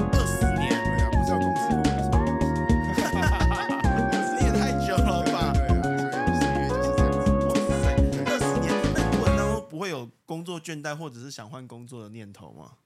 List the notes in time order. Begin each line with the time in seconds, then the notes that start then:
Already playing: B3 D4 F4 G#4 B4 C#5
0.12 F#1 A#3 C#4 F4 F#4 C#5, kick, closed hi-hat
0.27 closed hi-hat
0.41 F#1 A#3 F#5, kick, closed hi-hat
0.56 A#5, muted clean electric guitar stroke, closed hi-hat
0.70 A#3, snare, closed hi-hat
0.85 G#1, closed hi-hat
0.98 muted clean electric guitar stroke, kick, closed hi-hat
1.13 F#1 D#4 G#5, kick, closed hi-hat
1.27 F#2 G#5, closed hi-hat
1.41 C#4, closed hi-hat
1.55 A3 C#4 F#4 C#5, muted clean electric guitar stroke, snare, closed hi-hat
1.62 A#3
1.70 D#2 A#3 F#5, closed hi-hat
1.84 C#2, snare, closed hi-hat
1.98 D#4, closed hi-hat
2.12 D#2 A#3 D#4 F4 G4 C#5 A#5, muted clean electric guitar stroke, kick, closed hi-hat
2.27 C#4, closed hi-hat
2.41 D#2 C#4, closed hi-hat
2.56 closed hi-hat
2.69 D#2 A#3, kick, closed hi-hat
2.83 muted clean electric guitar stroke, closed hi-hat
2.97 A#3, snare, closed hi-hat
3.12 F2, closed hi-hat
3.26 muted clean electric guitar stroke, kick, closed hi-hat
3.40 A#1 D#4, kick, closed hi-hat
3.55 closed hi-hat
3.69 C#4, closed hi-hat
3.83 C2 A#3 D#4 F4 G4 C5 G5, muted clean electric guitar stroke, kick, snare, closed hi-hat
3.91 C#5
3.98 A#3, closed hi-hat
4.12 G3, snare, closed hi-hat
4.26 muted clean electric guitar stroke, closed hi-hat
4.40 C#2 B3 D4 F4 G#4 B4 F5, kick, closed hi-hat
4.48 C#5
4.55 G#3, closed hi-hat
4.69 C#4, closed hi-hat
4.84 closed hi-hat
4.97 C#2 B3, kick, closed hi-hat
5.12 muted clean electric guitar stroke, closed hi-hat
5.26 B3, snare, closed hi-hat
5.41 C#2, closed hi-hat
5.54 muted clean electric guitar stroke, kick, closed hi-hat
5.69 F2 F4, kick, closed hi-hat
5.83 C#3 F#5, closed hi-hat
5.98 C#4, closed hi-hat
6.12 B3 D4 F4 G#4 C#5 G#5, muted clean electric guitar stroke, snare, closed hi-hat
6.27 F2 B3, closed hi-hat
6.41 C#2, snare, closed hi-hat
6.55 F4, closed hi-hat
6.69 B1 B3 D4 F4 G#4 C#5, muted clean electric guitar stroke, closed hi-hat
6.83 C#4, closed hi-hat
6.98 C#2 B3 D4 F4 G#4 C#5, kick, closed hi-hat
7.12 closed hi-hat
7.26 C#2 G#3, kick, closed hi-hat
7.41 muted clean electric guitar stroke, closed hi-hat
7.55 G#3, snare, closed hi-hat
7.69 C#2 G#3 F4 B4, snare, closed hi-hat
7.83 G#3 F4 B4, muted clean electric guitar stroke, kick, closed hi-hat
7.97 C#2 C#4, kick, closed hi-hat
8.12 C#3, snare, closed hi-hat
8.25 G#3 B3 F4 B4, closed hi-hat
8.40 C#3 B3 D4 F4 G#4 C#5, muted clean electric guitar stroke, snare, closed hi-hat
8.55 C#2 B3, closed hi-hat
8.69 G#3 B3 G#4 D5, snare, closed hi-hat
8.83 G#1, muted clean electric guitar stroke, snare, closed hi-hat
8.98 A1 B3 D4 F4 G#4 C#5, snare, open hi-hat
9.12 B1 G#3, snare, closed hi-hat
9.25 C#2 G#3 C4 C#4 F4 G#4 C5 C#5 F5, kick, floor tom, open hi-hat